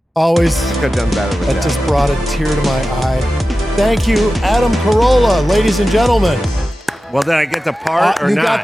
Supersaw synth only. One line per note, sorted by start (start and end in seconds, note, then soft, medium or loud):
0.36 0.53 E4 loud
0.36 0.53 B4 medium
0.36 0.53 C5 medium
0.36 0.53 D5 medium
0.36 0.53 G5 loud
0.55 0.72 E4 loud
0.55 0.72 B4 medium
0.55 0.72 C5 medium
0.55 0.72 D5 medium
0.55 0.72 G5 loud
0.74 0.83 E4 loud
0.74 0.83 B4 medium
0.74 0.83 C5 medium
0.74 0.83 D5 medium
0.74 0.83 A5 loud
0.93 1.10 E4 loud
0.93 1.10 B4 medium
0.93 1.10 C5 medium
0.93 1.10 D5 medium
0.93 1.10 A5 loud
1.12 1.29 E4 medium
1.12 1.29 B4 medium
1.12 1.29 C5 medium
1.12 1.29 D5 medium
1.12 1.29 A5 medium
1.31 1.48 E4 loud
1.31 1.48 B4 medium
1.31 1.48 C5 medium
1.31 1.48 D5 medium
1.31 1.48 B5 loud
1.50 1.67 E4 medium
1.50 1.67 B4 medium
1.50 1.67 C5 medium
1.50 1.67 D5 medium
1.50 1.67 G5 medium
1.69 1.86 E4 medium
1.69 1.86 B4 medium
1.69 1.86 C5 medium
1.69 1.86 D5 medium
1.69 1.86 B5 medium
1.88 2.05 F4 medium
1.88 2.05 A4 medium
1.88 2.05 C5 medium
1.88 2.05 D5 medium
1.88 2.05 A5 loud
2.07 2.24 F4 loud
2.07 2.24 A4 medium
2.07 2.24 C5 medium
2.07 2.24 D5 medium
2.07 2.24 A5 loud
2.26 2.35 F4 loud
2.26 2.35 A4 medium
2.26 2.35 C5 medium
2.26 2.35 D5 medium
2.26 2.35 B5 loud
2.45 2.62 F4 medium
2.45 2.62 A4 medium
2.45 2.62 C5 medium
2.45 2.62 D5 medium
2.45 2.62 B5 loud
2.64 2.81 F4 medium
2.64 2.81 A4 medium
2.64 2.81 C5 medium
2.64 2.81 D5 medium
2.64 2.81 B5 medium
2.83 3.00 F4 loud
2.83 3.00 A4 medium
2.83 3.00 C5 medium
2.83 3.00 D5 medium
2.83 3.00 C6 loud
3.02 3.19 F4 medium
3.02 3.19 A4 medium
3.02 3.19 C5 medium
3.02 3.19 D5 medium
3.02 3.19 A5 medium
3.21 3.38 F4 medium
3.21 3.38 A4 medium
3.21 3.38 C5 medium
3.21 3.38 D5 medium
3.21 3.38 C6 medium
3.40 3.57 E4 loud
3.40 3.57 G4 medium
3.40 3.57 B4 medium
3.40 3.57 D5 medium
3.40 3.57 G5 loud
3.59 3.76 E4 loud
3.59 3.76 G4 medium
3.59 3.76 B4 medium
3.59 3.76 D5 medium
3.59 3.76 G5 loud
3.78 3.86 E4 loud
3.78 3.86 G4 medium
3.78 3.86 B4 medium
3.78 3.86 D5 medium
3.78 3.86 A5 loud
3.97 4.14 E4 loud
3.97 4.14 G4 medium
3.97 4.14 B4 medium
3.97 4.14 D5 medium
3.97 4.14 A5 loud
4.16 4.33 E4 medium
4.16 4.33 G4 medium
4.16 4.33 B4 medium
4.16 4.33 D5 medium
4.16 4.33 A5 medium
4.35 4.52 E4 loud
4.35 4.52 G4 medium
4.35 4.52 B4 medium
4.35 4.52 D5 medium
4.35 4.52 B5 loud
4.54 4.71 E4 medium
4.54 4.71 G4 medium
4.54 4.71 B4 medium
4.54 4.71 D5 medium
4.54 4.71 G5 medium
4.73 4.90 E4 medium
4.73 4.90 G4 medium
4.73 4.90 B4 medium
4.73 4.90 D5 medium
4.73 4.90 B5 medium
4.92 5.09 F4 loud
4.92 5.09 A4 medium
4.92 5.09 B4 medium
4.92 5.09 D5 medium
4.92 5.09 G5 loud
5.11 5.28 F4 loud
5.11 5.28 A4 medium
5.11 5.28 B4 medium
5.11 5.28 D5 medium
5.11 5.28 G5 loud
5.30 5.38 F4 loud
5.30 5.38 A4 medium
5.30 5.38 B4 medium
5.30 5.38 D5 medium
5.30 5.38 A5 loud
5.49 5.66 F4 loud
5.49 5.66 A4 medium
5.49 5.66 B4 medium
5.49 5.66 D5 medium
5.49 5.66 A5 loud
5.68 5.85 F4 medium
5.68 5.85 A4 medium
5.68 5.85 B4 medium
5.68 5.85 D5 medium
5.68 5.85 A5 medium
5.87 6.14 F4 loud
5.87 6.14 A4 medium
5.87 6.14 B4 medium
5.87 6.14 D5 medium
5.87 6.14 A5 loud
6.16 6.23 F4 medium
6.16 6.23 A4 medium
6.16 6.23 B4 medium
6.16 6.23 D5 medium
6.16 6.23 B5 medium
6.25 6.33 F4 medium
6.25 6.33 A4 medium
6.25 6.33 B4 medium
6.25 6.33 D5 medium
6.25 6.33 F5 loud
6.35 6.42 F4 medium
6.35 6.42 A4 medium
6.35 6.42 B4 medium
6.35 6.42 D5 medium
6.35 6.42 A5 loud
6.44 6.58 E4 medium
6.44 6.58 B4 medium
6.44 6.58 C5 medium
6.44 6.58 D5 medium
6.44 6.58 G5 loud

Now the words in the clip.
Always. I could have done better with that that. just one. brought a tear to my eye. Thank you, Adam Carolla, ladies and gentlemen. Well, did I get the part Uh, or you not?